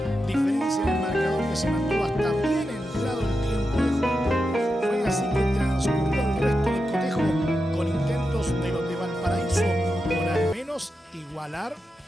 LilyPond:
<<
  \new Staff \with { instrumentName = "Ambient pad" } { \time 4/4 \key aes \major \tempo 4 = 114 << { <c'' ees'' c'''>1 | <bes' gis'' e'''>1 | <g'' ees'''>1 | fes'1 |
<dis'' eis'' cis'''>1 | } \\ { r1 | r1 | r1 | r2 bes'2~ |
bes'1 | } >> }
  \new Staff \with { instrumentName = "Vibraphone" } { \time 4/4 \key aes \major r4 aes''4. r4. | r2. r8 dis''8~ | dis''8 f''4. r2 | r8 fes''4. ees''4. r8 |
r4. eis''4. r4 | }
  \new Staff \with { instrumentName = "Hollow-body jazz guitar" } { \time 4/4 \key aes \major r8 des'8 ees'8 ges'8 g'8 bes8 ees'8 g'8 | gis'8 dis'8 r2 <des' des''>8 <ces' ces''>8 | <c' c''>8 <bes bes'>8 <aes aes'>8 <ges ges'>8 <g g'>8 <c c'>8 <ees ees'>8 <g g'>8 | <aes aes'>8 <bes bes'>8 <ges ges'>8 <ees ees'>8 <fes fes'>2 |
r2 ais'4 b'8 a'8 | }
  \new Staff \with { instrumentName = "Nylon-string guitar" } { \time 4/4 \key aes \major << { <ees' g' c''>4 r8 <g c' ees'>4. <g c' ees'>8 r8 | <gis bes e'>4. <gis bes e'>4. <gis bes e'>8 r8 | <aes ees' g'>4 r8 <aes ees' g'>4. <aes ees' g'>4 | <aes ces' fes'>4 r8 <fes bes>4. <fes bes>4 |
<eis ais dis'>4. <eis ais dis'>4. <eis ais dis'>4 | } \\ { aes,2 ees2 | c2 c2 | f2 c2 | des2 ges,2 |
b,2 fis,2 | } >> }
  \new Staff \with { instrumentName = "Upright bass" } { \clef bass \time 4/4 \key aes \major aes,,8 r4 ees,16 r16 ees,4 bes,,4 | c,8 r4 gis,,16 r16 gis,,4 dis,4 | f,8 r4 c,16 r16 c,4 c,4 | des,8 r4 aes,,16 r16 ges,4 des,4 |
b,,8 r4 fis,16 r16 fis,4 fis,4 | }
>>